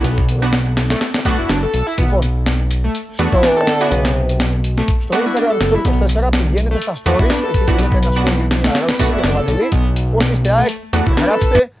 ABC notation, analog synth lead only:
X:1
M:4/4
L:1/16
Q:"Swing 16ths" 1/4=124
K:Bm
V:1 name="Analog synth lead"
B, z6 A, z2 A, E D A2 E | B, z6 A, z2 A, E D A2 E | B, z6 A, z2 A, E D A2 E | B, z6 A, z2 A, E D A2 E |
B, z6 A, z2 A, E D A2 E | B, z6 A, z2 A, E D A2 E |]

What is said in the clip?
coach εδώ. Λοιπόν, στο στο Instagram του Sport24 πηγαίνετε στα stories, εκεί που λέτε ένα σχόλιο ή μία ερώτηση για τον Παντελή. Όσοι είστε ΑΕΚ, γράψτε